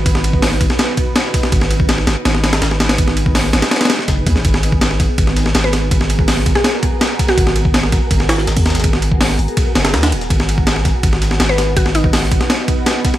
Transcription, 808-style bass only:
\new Staff \with { instrumentName = "808-style bass" } { \clef bass \time 4/4 \key b \major \tempo 4 = 164 gis,,4. gis,,16 r2 r16 | gis,,4. gis,,16 r16 gis,,4 gis,,4 | gis,,4. gis,,16 r4 r16 fis,,8 dis,16 gis,,16 | gis,,4. gis,,16 r16 gis,,4 gis,,4 |
gis,,4. gis,,16 r2 r16 | gis,,4. gis,,16 r16 gis,,4 gis,,4 | gis,,4. gis,,16 r8. fis,,8 dis,8 dis,,8 | gis,,4. gis,,16 r16 gis,,4 gis,,4 |
gis,,4. gis,,16 r2 r16 | }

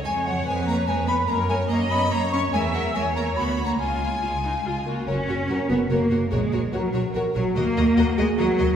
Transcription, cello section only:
\new Staff \with { instrumentName = "Cello section" } { \time 3/4 \key fis \major \tempo 4 = 145 gis8 fis8 gis8 ais8 gis8 b8 | ais8 gis8 ais8 b8 ais8 cis'8 | gis8 fis8 gis8 ais8 \tuplet 3/2 { b4 ais8 } | gis2~ gis8 ais8 |
cis'4. b8 ais4 | \tuplet 3/2 { gis4~ gis16 gis16 } fis4 r8 fis8 | ais4. gis8 fis4 | }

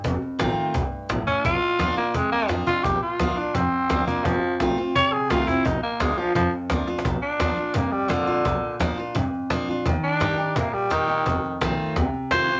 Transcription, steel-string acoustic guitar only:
\new Staff \with { instrumentName = "Steel-string acoustic guitar" } { \time 4/4 \key bes \major \tempo 4 = 171 << { r4 <ees a c' f'>4 r2 | r4 <f bes d' f'>8 <d' f'>8 r4 <f bes d' f'>8 <d' f'>8 | r4 <f bes d' f'>8 <d' f'>8 r4 <f bes d' f'>8 <d' f'>8 | r4 <ees a c' f'>8 <c' f'>8 r4 <ees a c' f'>8 <c' f'>8 |
r4 <f bes d' f'>8 <d' f'>8 r4 <f bes d' f'>8 <d' f'>8 | r4 <f bes d' f'>8 <d' f'>8 r4 <f bes d' f'>8 <d' f'>8 | r4 <f bes d' f'>8 <d' f'>8 r4 <f bes d' f'>8 <d' f'>8 | r4 <g bes ees' g'>8 <ees' g'>8 r4 <g bes ees' g'>8 <ees' g'>8 |
r4 <ees a c' f'>4 r4 <ees a c' f'>8 <c' f'>8 | } \\ { f,2 g,4 a,4 | bes,2 f,2 | bes,2 f,2 | f,2 c2 |
bes,2 f,2 | bes,2 f,2 | bes,2 f,2 | ees2 bes,2 |
f,2 c2 | } >> }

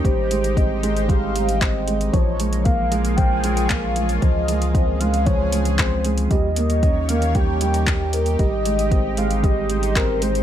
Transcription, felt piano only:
\new Staff \with { instrumentName = "Felt piano" } { \clef bass \time 4/4 \key aes \major \tempo 4 = 115 g8 aes8 c'8 aes8 g8 aes8 c'8 aes8 | f8 aes8 bes8 aes8 f8 aes8 bes8 aes8 | f8 aes8 c'8 aes8 f8 aes8 c'8 aes8 | g8 bes8 des'8 bes8 g8 g8 r8 bes'8 |
g8 aes8 c'8 aes8 g8 aes8 c'8 aes8 | }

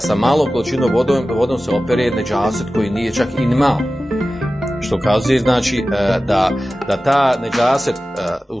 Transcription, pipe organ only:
\new Staff \with { instrumentName = "Pipe organ" } { \clef bass \time 4/4 \key f \major \tempo 4 = 144 <f, c a f'>1~ | <f, c a f'>1 | <d, d f e''>1 | <c, c g e'>1 |
<f c' a' f''>1 | }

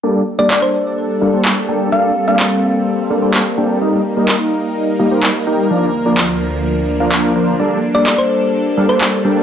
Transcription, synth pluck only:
\new Staff \with { instrumentName = "Synth pluck" } { \time 4/4 \key g \minor \tempo 4 = 127 r8. d''16 d''16 c''16 r2 r8 | f''8. f''8. r2 r8 | r1 | r1 |
r8. d''16 d''16 c''16 r4 r16 c''16 r4 | }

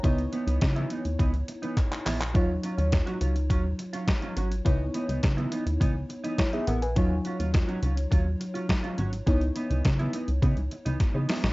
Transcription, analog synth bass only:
\new Staff \with { instrumentName = "Analog synth bass" } { \clef bass \time 4/4 \key des \dorian \tempo 4 = 104 des,8 r16 des,16 des8 r16 ees,16 des,8 r4 bes,,8 | ees,8 r16 ees,8 r16 des,8 ees,8 r4 aes,,8 | des,8 r16 des,16 des8 r16 ees,16 des,8 r4 bes,,8 | ees,8 r16 ees,8 r16 des,8 ees,8 r4 aes,,8 |
des,8 r16 des,16 des8 r16 des,16 des16 des,16 r16 des,16 r16 des16 r16 bes,,16 | }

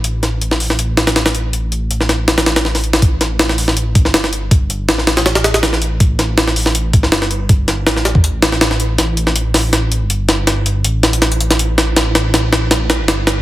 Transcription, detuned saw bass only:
\new Staff \with { instrumentName = "Detuned saw bass" } { \clef bass \time 4/4 \key g \mixolydian \tempo 4 = 161 a,,1~ | a,,1 | a,,2~ a,,8. g,,4~ g,,16~ | g,,4 a,,2. |
a,,2~ a,,8. g,,4~ g,,16~ | g,,4 a,,2. | a,,2~ a,,8. g,,4~ g,,16~ | g,,4 a,,2. |
a,,2~ a,,8. g,,4~ g,,16 | }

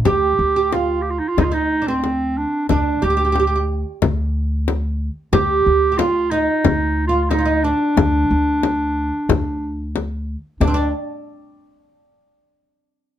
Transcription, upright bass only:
\new Staff \with { instrumentName = "Upright bass" } { \clef bass \time 4/4 \tempo 4 = 91 d,8 d,4. d,2 | d,8 d,4. d,2 | d,8 d,4. d,2 | d,8 d,4. d,2 |
d,8 r2. r8 | }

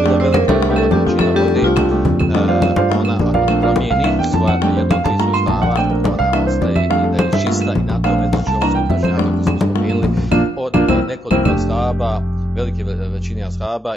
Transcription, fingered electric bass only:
\new Staff \with { instrumentName = "Fingered electric bass" } { \clef bass \time 4/4 \key f \major \tempo 4 = 210 f,4. c,4. f,4~ | f,4. c,4. f,4~ | f,4. g,4. bes,,4~ | bes,,4. c,4 e,8 f,4~ |
f,4. g,4. bes,,4~ | bes,,4. c,4. f,4~ | f,4. g,4. bes,,4~ | bes,,4. c,4. f,4~ |
f,4. g,4. bes,,4 | bes,,8 r4 bes,,8 c,8 r4 c,8 | f,,1~ | f,,1 | }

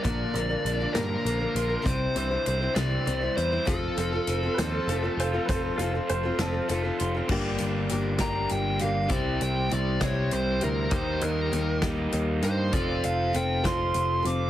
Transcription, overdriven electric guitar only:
\new Staff \with { instrumentName = "Overdriven electric guitar" } { \time 6/8 \key f \mixolydian \tempo 4. = 66 bes,8 d8 d'8 d8 bes8 f'8 | c8 e8 c'8 e8 g8 e'8 | f,8 f8 c'8 f8 a8 f'8 | f,8 f8 c'8 f8 a8 f'8 |
<g, d g bes d' g'>4. <g, d g bes d' g'>4. | <c g c' e' g'>4. <c g c' e' g'>4. | <ees g bes ees' g'>4. <ees g bes ees' g'>4. | <f c' f' a'>4. <f c' f' a'>4. | }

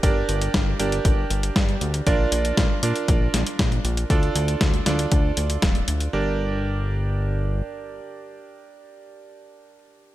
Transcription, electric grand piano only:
\new Staff \with { instrumentName = "Electric grand piano" } { \time 4/4 \key g \minor \tempo 4 = 118 <d' g' bes' d''>4. <d' g' bes' d''>2~ <d' g' bes' d''>8 | <d' f' bes' d''>4. <d' f' bes' d''>2~ <d' f' bes' d''>8 | <d' f' a' d''>4. <d' f' a' d''>2~ <d' f' a' d''>8 | <d' g' bes' d''>1~ |
<d' g' bes' d''>1 | }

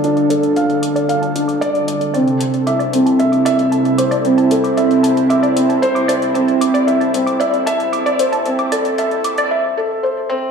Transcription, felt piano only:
\new Staff \with { instrumentName = "Felt piano" } { \time 4/4 \key a \phrygian \tempo 4 = 114 d'8 a'8 f''8 r8 f''8 d'8 d''8 d''8 | c'8 r8 e''8 c'8 e''8 e''8 r8 c''8 | c'8 a'8 e''8 r8 e''8 c'8 c''8 c''8 | c'8 r8 e''8 c'8 e''8 e''8 r8 c''8 |
c'8 a'8 e''8 r8 e''8 a'8 c''8 c'8 | }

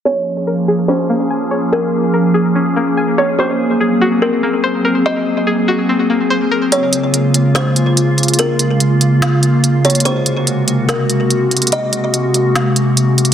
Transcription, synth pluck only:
\new Staff \with { instrumentName = "Synth pluck" } { \time 4/4 \key bes \minor \tempo 4 = 144 aes''4 bes'8 aes'8 des'8 bes8 aes''8 des''8 | aes''4 bes'8 aes'8 des'8 bes8 aes''8 des''8 | c''4 aes'8 ges'8 c'8 bes8 c''8 bes'8 | c''4 aes'8 ges'8 c'8 bes8 c''8 bes'8 |
r1 | r1 | r1 | r1 | }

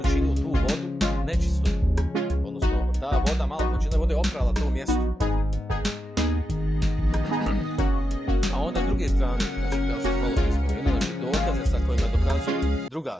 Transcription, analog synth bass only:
\new Staff \with { instrumentName = "Analog synth bass" } { \clef bass \time 4/4 \key cis \mixolydian \tempo 4 = 93 cis,8. cis,16 r8 gis,,8 cis,8. dis,8 r16 cis,16 r16 | b,,8. b,,8. ais,,8 b,,8. b,,8. ais,,8 | gis,,8. gis,,16 r8 dis,8 gis,,8. ais,,8 r16 gis,,16 r16 | fis,,8. fis,,8. eis,,8 fis,,8. fis,,8. eis,,8 |
cis,8. cis,16 r8 gis,,8 cis,8. dis,8 r16 cis,16 r16 | }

